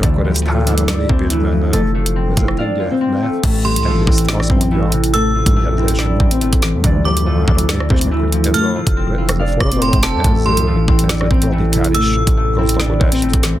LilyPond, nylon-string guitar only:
\new Staff \with { instrumentName = "Nylon-string guitar" } { \time 4/4 \key a \minor \tempo 4 = 141 <d' d''>8 <g g'>8 <f f'>8 <e e'>8 <d' d''>8 <c' c''>8 <e e'>4 | <a a'>8 <f f'>4 <e e'>8 <d' d''>8. <c' c''>4~ <c' c''>16 | <a a'>8 <g g'>8 <f f'>8 <e e'>8 <d' d''>8 <c' c''>8 <e e'>4 | <a a'>8 <f f'>4 <e e'>8 <d' d''>8. <c' c''>4~ <c' c''>16 |
<d' d''>8 <g g'>8 <f f'>8 <e e'>8 <d' d''>8 <c' c''>8 <e e'>4 | <a a'>8 <f f'>4 <e e'>8 <d' d''>8. <c' c''>4~ <c' c''>16 | <a a'>8 <g g'>8 <f f'>8 <e e'>8 <d' d''>8 <c' c''>8 <e e'>4 | <a a'>8 <f f'>4 <e e'>8 <d' d''>8. <c' c''>4~ <c' c''>16 | }